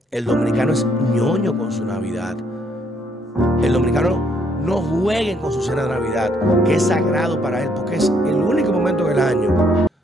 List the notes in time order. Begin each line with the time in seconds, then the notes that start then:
0.26 A#2 A3 C4
0.30 D4
3.35 D#2 A#2 G3 A#3
3.39 D4 F4
5.43 G4
5.68 A4
5.95 A#4
6.20 C5
6.41 G#2 F#3
6.47 A#3 C4
6.52 F4
7.98 G#3 C4 D4 F#4
8.39 A#4
8.78 G#4
9.16 F#4
9.48 F2 F3
9.56 A3 D#4